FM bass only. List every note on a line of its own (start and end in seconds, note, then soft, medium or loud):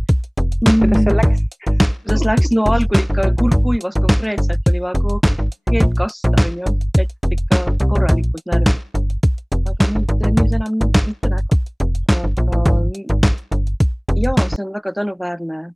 0.37 0.60 F1 medium
0.81 0.92 G1 medium
0.95 1.07 G#1 loud
1.10 1.21 A1 medium
1.23 1.46 G#1 loud
1.67 1.90 G#1 medium
2.09 2.32 G1 medium
2.66 2.89 F1 medium
3.10 3.20 G1 medium
3.23 3.35 A#1 loud
3.38 3.49 A1 medium
3.51 3.74 G#1 loud
3.96 4.18 G#1 medium
4.38 4.60 G1 medium
4.94 5.17 F1 medium
5.23 5.35 G1 medium
5.39 5.49 G#1 medium
5.67 5.78 A#1 medium
5.80 6.03 A#1 loud
6.24 6.47 A#1 loud
6.66 6.89 G1 medium
7.23 7.46 F1 medium
7.67 7.78 G1 medium
7.80 7.92 C2 medium
7.95 8.06 B1 loud
8.09 8.32 A#1 loud
8.52 8.75 A#1 medium
8.94 9.17 G1 medium
9.52 9.75 F1 medium
9.95 10.06 G1 medium
10.09 10.21 G#1 loud
10.23 10.34 A1 loud
10.37 10.60 G#1 loud
10.81 11.04 G#1 medium
11.23 11.46 G1 medium
11.80 12.03 F1 medium
12.24 12.35 G1 medium
12.38 12.50 A#1 loud
12.52 12.63 A1 medium
12.66 12.89 G#1 loud
13.10 13.33 G#1 loud
13.52 13.74 G1 medium
14.09 14.32 F1 loud
14.52 14.56 G1 medium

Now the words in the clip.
kuidas sul läks? kuidas läks, no algul ikka kurk kuivas konkreetselt, oli vaja keelt kasta, onju, et ikka korralikult närvis. aga nüüd, nüüd enam mitte väga. aga ja see on väga tänuväärne,